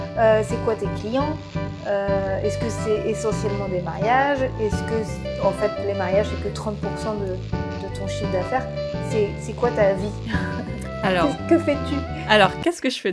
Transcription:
0.00 0.85 D5 medium
0.15 0.43 B1 medium
0.15 high conga soft
0.15 long guiro medium
0.32 high conga medium
0.50 0.65 G1 medium
0.50 0.75 D4 medium
0.50 0.75 G4 medium
0.50 0.75 B4 medium
0.50 high conga medium
0.50 short guiro medium
0.68 short guiro medium
0.85 0.99 G1 medium
0.85 0.97 D4 medium
0.85 0.96 G4 medium
0.85 0.96 B4 medium
0.85 0.94 D5 medium
0.85 high conga medium
0.85 long guiro medium
1.20 1.34 G1 medium
1.20 1.32 D4 medium
1.20 1.32 G4 medium
1.20 1.32 B4 medium
1.20 1.28 D5 loud
1.20 high conga medium
1.20 long guiro medium
1.55 1.69 G1 medium
1.55 1.67 D4 medium
1.55 1.67 G4 medium
1.55 1.67 B4 medium
1.55 1.64 D5 medium
1.55 high conga medium
1.55 long guiro medium
2.07 2.21 G1 medium
2.07 2.20 D4 loud
2.07 2.20 G4 loud
2.07 2.20 B4 loud
2.07 2.16 D5 medium
2.07 high conga medium
2.07 long guiro medium
2.26 2.82 G1 medium
2.26 2.34 B4 medium
2.26 high conga soft
2.26 long guiro medium
2.44 2.80 D5 loud
2.60 2.86 D4 medium
2.60 2.86 G4 medium
2.60 2.86 B4 medium
2.60 high conga loud
2.60 short guiro medium
2.78 2.98 E5 loud
2.78 high conga medium
2.78 short guiro medium
2.96 3.24 D2 medium
2.96 3.11 D5 medium
2.96 long guiro medium
3.12 3.45 D5 loud
3.12 high conga soft
3.31 3.60 B1 medium
3.31 3.56 D4 medium
3.31 3.56 G4 medium
3.31 3.56 B4 medium
3.31 high conga medium
3.31 short guiro medium
3.47 3.81 C5 medium
3.47 short guiro medium
3.66 4.23 D2 medium
3.66 high conga soft
3.66 long guiro medium
4.01 4.26 D4 medium
4.01 4.26 F#4 medium
4.01 4.27 A4 medium
4.01 high conga medium
4.01 short guiro medium
4.19 short guiro medium
4.37 4.65 A1 loud
4.37 long guiro medium
4.55 4.71 A5 medium
4.55 high conga soft
4.72 5.00 F#2 medium
4.72 4.97 D4 medium
4.72 4.97 F#4 medium
4.72 4.97 A4 medium
4.72 4.88 F#5 medium
4.72 high conga medium
4.72 low conga medium
4.72 short guiro medium
4.90 5.06 D5 medium
4.90 high conga medium
4.90 short guiro medium
5.08 5.64 C2 medium
5.08 5.24 C5 medium
5.08 high conga soft
5.08 long guiro medium
5.24 5.57 D5 loud
5.43 5.67 C4 medium
5.43 5.68 E4 medium
5.43 5.68 G4 medium
5.43 high conga loud
5.43 short guiro medium
5.58 5.75 E5 loud
5.58 short guiro medium
5.76 6.06 G2 loud
5.76 5.84 D5 medium
5.76 long guiro medium
5.94 6.27 D5 loud
5.94 high conga soft
6.13 6.41 E2 medium
6.13 6.37 C4 medium
6.13 6.37 E4 medium
6.13 6.37 F#4 medium
6.13 high conga medium
6.13 short guiro medium
6.28 6.62 C5 medium
6.28 high conga medium
6.28 short guiro medium
6.48 7.04 D2 medium
6.48 high conga soft
6.48 long guiro medium
6.83 7.08 D4 medium
6.83 7.08 F#4 medium
6.83 7.08 A4 medium
6.83 high conga loud
6.83 short guiro medium
7.01 high conga medium
7.01 short guiro medium
7.18 7.46 A1 medium
7.18 long guiro medium
7.37 high conga soft
7.52 7.81 F#2 medium
7.52 7.77 D4 medium
7.52 7.78 F#4 medium
7.52 7.78 A4 medium
7.52 high conga medium
7.52 low conga medium
7.52 short guiro medium
7.71 short guiro medium
7.88 8.44 G1 medium
7.88 8.06 B4 medium
7.88 high conga soft
7.88 long guiro medium
8.06 8.43 D5 loud
8.23 8.48 D4 medium
8.23 8.48 G4 medium
8.23 8.48 B4 medium
8.23 high conga loud
8.23 short guiro medium
8.41 8.60 E5 loud
8.41 short guiro medium
8.58 8.86 D2 medium
8.58 8.75 D5 medium
8.58 long guiro medium
8.76 9.08 D5 loud
8.76 high conga soft
8.93 9.22 B1 medium
8.93 9.18 D4 medium
8.93 9.18 G4 medium
8.93 9.19 A4 medium
8.93 high conga medium
8.93 short guiro medium
9.10 9.43 C5 medium
9.10 high conga medium
9.10 short guiro medium
9.28 9.84 D2 medium
9.28 high conga soft
9.28 long guiro medium
9.63 9.88 D4 medium
9.63 9.88 F#4 medium
9.63 9.88 A4 loud
9.63 high conga loud
9.63 short guiro medium
9.81 high conga medium
9.81 short guiro medium
9.98 10.26 A1 loud
9.98 long guiro medium
10.17 high conga soft
10.33 10.61 F#2 medium
10.33 10.58 D4 medium
10.33 10.58 F#4 medium
10.33 10.58 B4 medium
10.33 high conga medium
10.33 low conga medium
10.33 short guiro medium
10.51 high conga medium
10.51 short guiro medium
10.68 11.25 C2 medium
10.68 10.86 C5 medium
10.68 high conga soft
10.68 long guiro medium
10.84 11.05 E5 loud
11.04 11.29 C4 medium
11.04 11.29 E4 medium
11.04 11.29 G4 medium
11.04 11.20 F#5 loud
11.04 high conga medium
11.04 short guiro medium
11.21 11.37 G5 loud
11.21 high conga medium
11.21 short guiro medium
11.37 11.67 G2 medium
11.37 11.87 E5 loud
11.37 long guiro medium
11.57 high conga soft
11.74 12.02 E2 medium
11.74 11.99 C4 medium
11.74 11.99 E4 medium
11.74 11.99 G4 medium
11.74 high conga medium
11.74 short guiro medium
11.89 12.09 E5 loud
11.89 short guiro medium
12.07 12.63 D2 medium
12.07 12.63 F#5 medium
12.07 high conga soft
12.07 long guiro medium
12.43 12.63 D4 medium
12.43 12.63 F#4 medium
12.43 12.63 A4 medium
12.43 high conga loud
12.43 short guiro medium

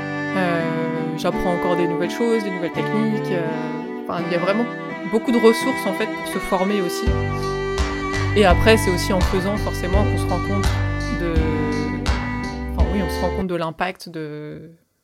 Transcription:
0.00 0.60 G2 medium
0.00 1.31 D3 loud
0.00 0.58 G3 medium
0.00 0.59 B3 medium
0.00 0.61 D4 loud
0.00 0.62 D4 loud
0.00 0.61 G4 medium
0.59 0.96 G3 medium
0.59 0.96 B3 medium
0.59 1.14 B3 medium
0.59 0.96 D4 medium
0.59 0.95 G4 medium
0.96 1.31 G3 soft
0.96 1.32 B3 medium
0.96 1.31 D4 medium
0.96 1.32 G4 medium
1.31 2.04 D3 medium
1.31 2.01 A3 medium
1.31 2.00 D4 loud
1.31 2.03 D4 medium
1.31 2.04 F#4 medium
1.31 2.05 A4 medium
2.02 2.73 A3 medium
2.02 2.74 D4 medium
2.02 2.71 E4 loud
2.02 2.75 F#4 medium
2.02 2.75 A4 medium
2.74 3.47 D3 medium
2.74 3.44 A3 medium
2.74 3.09 D4 loud
2.74 3.45 D4 medium
2.74 3.46 F#4 medium
2.74 3.47 A4 medium
3.12 3.45 C4 medium
3.45 3.82 A3 medium
3.45 3.97 B3 medium
3.45 3.83 D4 medium
3.45 3.82 F#4 medium
3.45 3.80 A4 medium
3.81 4.18 D4 soft
3.81 4.19 F#4 medium
3.81 4.18 A4 medium
4.18 4.90 E3 medium
4.18 4.89 G3 medium
4.18 4.90 B3 medium
4.18 4.91 D4 loud
4.18 4.90 E4 medium
4.18 4.92 G4 medium
4.89 5.26 G3 medium
4.89 5.27 B3 medium
4.89 5.25 E4 medium
4.89 5.26 E4 medium
4.89 5.24 G4 medium
5.26 5.60 B3 soft
5.26 6.35 E4 loud
5.26 5.62 E4 soft
5.26 5.62 G4 soft
5.61 6.34 E3 medium
5.61 6.33 G3 medium
5.61 6.34 B3 medium
5.61 6.34 E4 loud
5.61 6.68 G4 loud
6.33 6.70 G3 medium
6.33 6.70 B3 medium
6.33 6.69 E4 medium
6.33 6.72 F#4 loud
6.68 7.05 B3 soft
6.68 7.06 E4 soft
6.68 7.05 G4 medium
6.68 7.40 G4 loud
7.05 8.10 G1 loud
7.05 7.77 G2 medium
7.05 8.48 D3 medium
7.05 7.76 G3 medium
7.05 9.88 B3 medium
7.05 7.77 B3 medium
7.05 9.89 D4 medium
7.05 7.79 D4 medium
7.05 7.78 G4 medium
7.05 9.90 G4 medium
7.05 9.90 D5 medium
7.05 kick loud
7.41 8.49 G4 loud
7.41 tambourine medium
7.77 8.48 G3 medium
7.77 8.49 B3 medium
7.77 8.50 D4 medium
7.77 8.49 G4 medium
7.77 kick loud
7.77 clap loud
8.14 8.47 G1 loud
8.14 clap loud
8.14 tambourine medium
8.47 9.18 G1 loud
8.47 9.21 G2 medium
8.47 9.93 D3 medium
8.47 9.18 G3 medium
8.47 9.20 B3 loud
8.47 9.21 D4 medium
8.47 9.21 E4 loud
8.47 9.21 G4 medium
8.47 kick loud
8.86 tambourine medium
9.19 9.54 A1 loud
9.19 9.56 G3 medium
9.19 9.57 B3 medium
9.19 9.57 D4 loud
9.19 9.56 D4 medium
9.19 9.55 G4 medium
9.19 kick loud
9.19 clap loud
9.56 9.90 F#1 medium
9.56 9.92 G3 soft
9.56 9.93 B3 medium
9.56 9.93 D4 medium
9.56 10.27 G4 loud
9.56 9.93 G4 medium
9.56 tambourine medium
9.92 10.43 G1 loud
9.92 10.65 G2 medium
9.92 11.35 D3 medium
9.92 10.62 G3 medium
9.92 12.04 B3 medium
9.92 10.64 B3 medium
9.92 12.05 D4 medium
9.92 10.66 D4 medium
9.92 12.05 G4 medium
9.92 10.66 G4 medium
9.92 12.06 D5 medium
9.92 kick loud
10.27 10.66 G4 loud
10.27 tambourine medium
10.46 10.63 G1 loud
10.63 11.33 G1 loud
10.63 11.35 G3 medium
10.63 11.35 B3 medium
10.63 11.35 D4 loud
10.63 11.36 D4 medium
10.63 11.36 G4 medium
10.63 kick loud
10.63 clap loud
11.00 tambourine medium
11.34 12.04 G1 medium
11.34 12.07 G2 medium
11.34 12.78 D3 medium
11.34 12.04 G3 medium
11.34 12.04 B3 loud
11.34 12.05 B3 medium
11.34 12.07 D4 loud
11.34 12.08 G4 loud
11.34 kick loud
11.72 tambourine medium
12.06 12.41 A1 medium
12.06 12.43 G3 medium
12.06 12.43 B3 medium
12.06 12.79 B3 soft
12.06 12.58 B3 loud
12.06 12.43 D4 medium
12.06 12.78 D4 soft
12.06 12.80 G4 soft
12.06 12.41 G4 medium
12.06 12.81 D5 medium
12.06 kick loud
12.06 clap loud
12.43 12.77 C2 medium
12.43 12.79 G3 soft
12.43 12.79 B3 soft
12.43 12.79 D4 soft
12.43 12.79 G4 medium
12.43 tambourine medium
12.78 13.42 D2 loud
12.78 13.42 D3 medium
12.78 13.42 A3 medium
12.78 13.42 C4 loud
12.78 13.42 D4 medium
12.78 13.42 F#4 medium
12.78 13.42 A4 medium
12.78 13.42 D5 medium
12.78 kick loud
13.15 tambourine medium

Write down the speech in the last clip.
J'apprends encore des nouvelles choses, des nouvelles techniques. Enfin il y a vraiment beaucoup de ressources en fait pour se former aussi. Et après, c'est aussi en faisant forcément qu'on se rend compte de. Enfin, oui, on se rend compte de l'impact de...